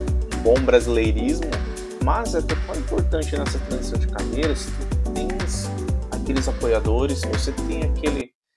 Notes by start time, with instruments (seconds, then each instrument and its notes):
Already playing: fm bass B1, synth stab F#3 A3 B3 D4 F#4
0.07 synth pluck D5, kick, closed hi-hat, shaker
0.22 synth pluck A4, closed hi-hat
0.31 fm bass B1, synth stab F#3 A3 B3 D4 F#4, synth pluck F#4, clap, open hi-hat, shaker
0.46 fm bass B1, synth pluck A4, closed hi-hat, shaker
0.56 synth pluck B4, kick, clap, closed hi-hat, shaker
0.70 synth pluck D5
0.80 fm bass B1, synth pluck D5, open hi-hat, shaker
0.94 synth pluck A4, closed hi-hat, shaker
1.04 synth pluck F#4, kick, closed hi-hat, shaker
1.18 synth stab F#3 A3 B3 D4 F#4, synth pluck A4, closed hi-hat
1.29 fm bass F#1, synth pluck B4, open hi-hat, shaker
1.42 synth pluck D5, finger snap, closed hi-hat, shaker
1.53 synth stab F#3 A3 B3 D4 F#4, synth pluck D5, kick, clap, closed hi-hat, shaker
1.67 synth pluck A4
1.77 synth pluck F#4, open hi-hat, shaker
1.90 synth pluck A4, closed hi-hat, shaker
2.01 fm bass G1, synth pluck B4, kick, closed hi-hat, shaker
2.15 synth pluck D5, closed hi-hat
2.25 fm bass G1, synth stab G3 A3 B3 D4 F#4, synth pluck D5, open hi-hat, shaker
2.39 fm bass G1, synth pluck G4, closed hi-hat, shaker
2.50 synth pluck F#4, kick, clap, closed hi-hat, shaker
2.64 synth pluck G4
2.74 fm bass G1, synth pluck B4, open hi-hat, shaker
2.88 synth pluck D5, closed hi-hat, shaker
2.98 kick, closed hi-hat, shaker
3.12 fm bass D2, synth pluck G4, closed hi-hat
3.22 synth pluck F#4, open hi-hat, shaker
3.35 synth stab G3 A3 B3 D4 F#4, synth pluck G4, finger snap, closed hi-hat, shaker
3.46 synth pluck B4, kick, clap, closed hi-hat, shaker
3.60 synth pluck D5
3.71 fm bass D1, synth stab G3 A3 B3 D4 F#4, synth pluck D5, open hi-hat, shaker
3.83 fm bass G1, synth pluck G4, closed hi-hat, shaker
3.95 synth pluck F#4, kick, closed hi-hat, shaker
4.09 synth pluck G4, closed hi-hat
4.18 fm bass G1, synth stab G3 A3 B3 D4 F#4, synth pluck B4, clap, open hi-hat, shaker
4.33 fm bass G1, synth pluck D5, closed hi-hat, shaker
4.43 synth pluck D5, kick, clap, closed hi-hat, shaker
4.57 synth pluck G4
4.67 fm bass G1, synth pluck F#4, open hi-hat, shaker
4.81 synth pluck G4, closed hi-hat, shaker
4.92 synth pluck B4, kick, closed hi-hat, shaker
5.05 synth stab G3 A3 B3 D4 F#4, synth pluck D5, closed hi-hat, shaker
5.16 fm bass D1, synth stab G3 A3 B3 D4 F#4, synth pluck F#5, open hi-hat, shaker
5.29 synth pluck G5, finger snap, closed hi-hat, shaker
5.39 synth pluck D5, kick, clap, closed hi-hat, shaker
5.54 fm bass G2, synth pluck D5, closed hi-hat
5.64 synth stab G3 A3 B3 D4 G4, synth pluck B4, open hi-hat, shaker
5.78 fm bass D2, synth pluck F#4, closed hi-hat, shaker
5.88 fm bass A1, synth pluck C5, kick, closed hi-hat, shaker
6.02 synth pluck A4, closed hi-hat
6.12 fm bass A1, synth stab G3 A3 B3 C4 E4, synth pluck G4, open hi-hat, shaker
6.26 fm bass A1, synth pluck A4, closed hi-hat, shaker
6.37 synth pluck B4, kick, clap, closed hi-hat, shaker
6.50 synth pluck C5
6.61 fm bass A1, synth pluck C5, open hi-hat, shaker
6.75 synth pluck A4, closed hi-hat, shaker
6.85 synth pluck G4, kick, closed hi-hat, shaker
6.99 fm bass E2, synth pluck A4, closed hi-hat
7.09 synth pluck B4, open hi-hat, shaker
7.23 synth stab G3 A3 B3 C4 E4, synth pluck C5, finger snap, closed hi-hat, shaker
7.33 kick, clap, closed hi-hat, shaker
7.47 synth pluck A4
7.57 fm bass G1, synth stab G3 A3 B3 C4 E4, synth pluck G4, open hi-hat, shaker
7.71 fm bass A1, synth pluck A4, closed hi-hat, shaker
7.82 synth pluck B4, kick, closed hi-hat, shaker
7.96 synth pluck C5, closed hi-hat
8.05 fm bass A1, synth stab G3 A3 B3 C4 E4, synth pluck C5, clap, open hi-hat, shaker